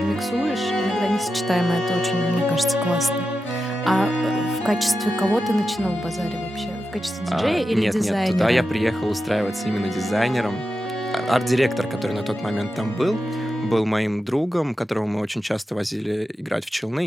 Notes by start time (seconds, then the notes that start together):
Already playing: F#2 C#4 D#4 C#5
0.15 G#2 B3 F4 F5
0.53 F#4
0.90 G#4
1.26 A#2 A#3 F#4 C#5
2.37 C#4
3.46 B2 B3 D#5
3.83 D#4 F5
4.21 F#5
4.61 G#2 A#3 F4 G#5
4.99 F#4
5.38 G#4
5.77 C#2 G#3 F4 F5
6.94 F2 C#4
7.33 B3
7.73 A#3
8.12 F#2 A#3 D#5
8.51 D#4 C#5
8.91 F#5
9.30 G#2 B3 F4 F5
9.70 F#4
10.08 G#4
10.47 A#2 A#3 F#4 D#5
10.85 C#4 C#5
11.22 B3 A#4
11.60 A#3 C#4 C#5
11.97 G#3 D#5
12.35 A#3 F5
12.74 B2 D#5
13.11 D#4 C#5
13.50 B4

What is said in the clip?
миксуешь, иногда несочетаемо, это очень, мне кажется, классно. А э, в качестве кого ты начинал в базаре вообще? В качестве диджея А, или нет, дизайнера? Нет, туда я приехал устраиваться именно дизайнером. А- Арт-директор, который на тот момент там был, был моим другом, которого мы очень часто возили играть в Челны.